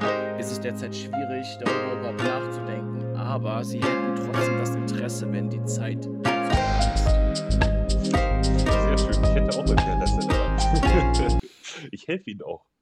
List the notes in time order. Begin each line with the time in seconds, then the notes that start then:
Already playing: G#2 C4 G4
0.01 G#3 D#4 G4 D#5
0.05 A#4 C5
1.13 F5
1.66 G#3 D#4 G4 A#4 C5
2.19 A#2 G#3 C#4 F4
2.24 G#4 C5
3.82 A#2 C#4 F4 C5
4.34 A#2 C#4 F4
4.39 G#4 C5
6.25 A#2 C#4 F4 A#4 F5
6.50 G#1 D#3 G3 C4 D#4 G4 G5, kick, crash
6.54 A#4 C5, cabasa
6.79 F5, cabasa
6.95 G#1, cabasa
7.06 D#5, kick, cabasa
7.36 cabasa
7.49 G#1, cabasa
7.60 D#5, kick, cross-stick, cabasa
7.88 G#1, cabasa
8.04 cabasa
8.14 D#4 G4 A#4 C5 F5, kick, cabasa
8.30 G#1
8.44 cabasa
8.58 cabasa
8.66 G#1 G3 D#4 D#5, kick
8.71 A#4 C5, cabasa
8.98 cabasa
9.12 G#1, cabasa
9.23 D#5, kick, cabasa
9.52 cabasa
9.66 G#1, cabasa
9.77 G#5, kick, cross-stick, cabasa
10.05 G#1, cabasa
10.21 cabasa
10.30 D#4 G4 A#4 C5, kick, cabasa
10.47 G#1
10.58 G5, cabasa
10.75 cabasa
10.83 A#1 A#3 C#4 F4 G#5, kick
10.87 G#4 C5, cabasa
11.14 cabasa
11.28 A#1, cabasa